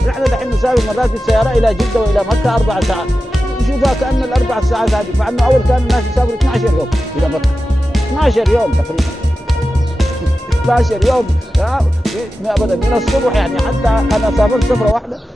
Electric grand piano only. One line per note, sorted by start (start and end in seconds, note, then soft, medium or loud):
0.00 0.27 A#4 loud
0.25 1.24 C5 loud
1.27 1.81 C5 loud
1.79 2.32 F#4 loud
2.30 2.78 D#4 loud
2.81 3.35 F4 medium
3.32 3.81 F#4 loud
3.84 4.37 D#4 medium
4.35 5.42 F4 loud
5.38 5.86 G#4 loud
5.89 6.43 G#4 medium
6.40 6.94 F4 loud
6.92 7.19 D#4 medium
7.17 7.97 C#4 medium
7.95 8.48 G#4 medium
8.46 9.46 A#4 loud
9.48 9.96 A#4 loud
10.00 10.48 C5 loud
10.51 12.01 A#4 medium
12.82 13.09 G#4 medium
13.07 13.60 A#4 loud
13.58 14.12 C5 loud
14.09 14.63 A#4 loud
14.61 14.92 F4 medium